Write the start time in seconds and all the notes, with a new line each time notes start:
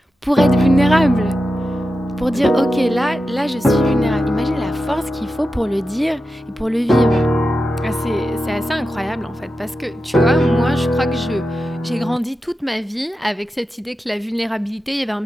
0.37 B1 F#2 B3 D#4 F#4 B4
2.43 B3 D#4 F#4 A#4
3.65 C#2 G#2 C#4 E4 G#4 B4
6.89 D#2 A#2 A#3 D#4 F#4 A#4
10.14 E2 B2 B3 E4 G4 B4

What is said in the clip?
pour être vulnérable. Pour dire, ok, là, là, je suis vulnérable. Imagine la force qu'il faut pour le dire et pour le vivre. Ah, C'est assez incroyable en fait, parce que tu vois, moi je crois que je j'ai grandi toute ma vie avec cette idée que la vulnérabilité, il y avait un